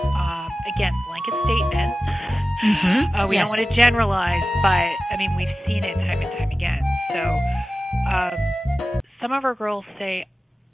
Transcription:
X:1
M:4/4
L:1/16
Q:"Swing 16ths" 1/4=106
K:Gb
V:1 name="Flute"
c'3 a3 c'2 d'4 a4 | b4 a2 _f6 z2 b2- | b3 a3 d6 z4 | =g2 f3 a g3 f _f3 =f d2 |]
V:2 name="Clean electric guitar"
z8 z [Fce] z [Fce] [Fcf] z3 | z8 z [AB_f] z [ABf] z3 [ABf] | z8 z [AB_f] z [ABf] [ABg] z3 | z2 [Fcf] z8 z3 [Fce] z |]
V:3 name="Fingered electric bass" clef=bass
D,,2 z3 C,,2 z3 D,,2 D,, z F,,, z | G,,,2 z3 _F,,,2 z3 G,,,2 G,,, z F,,, z | G,,,2 z3 G,,,2 z G,, z G,, G,,, z A,,, _F,,, C,, | D,, z2 A,,, C,,2 z2 C,,2 z A,,, z D,, z C,, |]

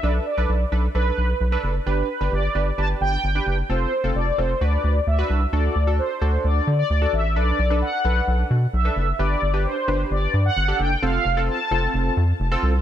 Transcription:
X:1
M:4/4
L:1/16
Q:1/4=131
K:G
V:1 name="Analog polysynth"
d2 d4 z2 B6 z2 | B4 d4 a2 g4 g2 | c4 d2 c2 d4 e4 | d4 c4 d3 d3 e2 |
d4 f6 z2 e4 | d4 c4 d3 f3 g2 | =f4 a6 z6 |]
V:2 name="Synth keys"
[DAB]2 z [DAB]2 z [DAB] z [DAB]3 z2 [DAB]2 z | [DGB]2 z [DGB]2 z [DGB] z [DGB]3 z2 [DGB]2 z | [C=FA]2 z [CFA]2 z [CFA] z [D^FB]3 z2 [DFB]2 z | [DFA]2 z [DFA]2 z [DFA]4- [DFA] z2 [DFA]2 z |
[DAB]2 z [DAB]2 z [DAB]4- [DAB] z2 [DAB]2 z | [DGB]2 z [DGB]2 z [DGB]4- [DGB] z2 [DGA]2 z | [C=FA]2 z [CFA]2 z [CFA]4- [CFA] z2 [CFA]2 z |]
V:3 name="Analog synth bass" clef=bass
B,,,2 z B,,, B,,,2 B,,,2 B,,,2 B,,,2 B,,,2 F,,,2 | G,,,2 z G,,, G,,,2 G,,,2 G,,,2 G,,,2 G,,,2 F,,,2 | =F,,,2 z F,,, F,,,2 F,,,2 D,,2 D,,2 D,,2 C,,2 | D,,2 D,,3 z D,,2 D,,2 D,2 D,,2 A,,,2 |
B,,,2 B,,,3 z B,,,2 B,,,2 B,,2 B,,,2 F,,,2 | G,,,2 G,,,3 z G,,,2 G,,,2 G,,2 G,,,2 F,,,2 | =F,,,2 F,,,3 z F,,,2 F,,,2 =F,,2 F,,,2 C,,2 |]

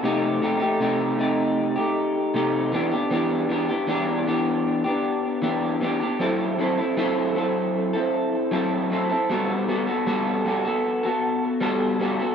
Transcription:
X:1
M:4/4
L:1/16
Q:1/4=78
K:G
V:1 name="Clean electric guitar"
[C,A,_EG]2 [C,A,EG] [A,EG] [C,A,EG]2 [C,A,EG]3 [A,EG]3 [C,A,EG]2 [=E,B,DG] [B,DG] | [E,B,DG]2 [E,B,DG] [B,DG] [E,B,DG]2 [E,B,DG]3 [B,DG]3 [E,B,DG]2 [E,B,DG] [B,DG] | [F,CEA]2 [F,CEA] [CEA] [F,CEA]2 [F,CEA]3 [CEA]3 [F,CEA]2 [F,CEA] [CEA] | [G,B,FA]2 [G,B,FA] [B,FA] [G,B,FA]2 [G,B,FA] [B,FA]2 [B,FA]3 [G,B,FA]2 [G,B,FA] [B,FA] |]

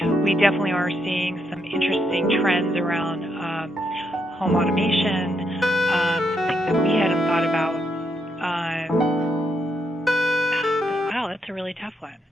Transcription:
X:1
M:6/8
L:1/16
Q:3/8=54
K:Edor
V:1 name="Tenor saxophone"
z12 | z12 | z6 B3 A F2 | E8 z4 |
z6 B3 A G2 |]
V:2 name="Grand piano"
z8 z [CF] [EA] [FB]- | [FB] z6 z a2 f2 | z12 | z12 |
z12 |]
V:3 name="Grand piano"
[E,A,B,DF]12 | [G,A,B,DF]12 | [F,,E,A,B,C^G]12 | [E,A,B,DF]12 |
[E,A,B,Df]12 |]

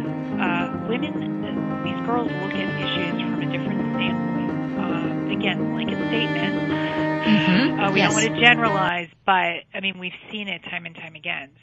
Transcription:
X:1
M:4/4
L:1/16
Q:1/4=108
K:Cm
V:1 name="Cello"
C6 G,2 A,2 C6 | D6 B,2 C2 B,6 | C6 A,2 B,2 D6 | E6 C2 D4 z2 E2 |]
V:2 name="Felt piano" clef=bass
E, z A, E, C F, z E E, z A, E, C F, z E | D, z G, D, C F, z D D, z G, D, C F, z D | E, z G, E, E, z G, E, E, z G, E, E, z G, E, | E, z E, z E, z E, z E, z E, z E, z E, z |]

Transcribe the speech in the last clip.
uh, women, uh, these girls look at issues from a different standpoint. Um, again, blanket statement. Mm-hmm. Uh, we yes. don't want to generalize, but I mean, we've seen it time and time again.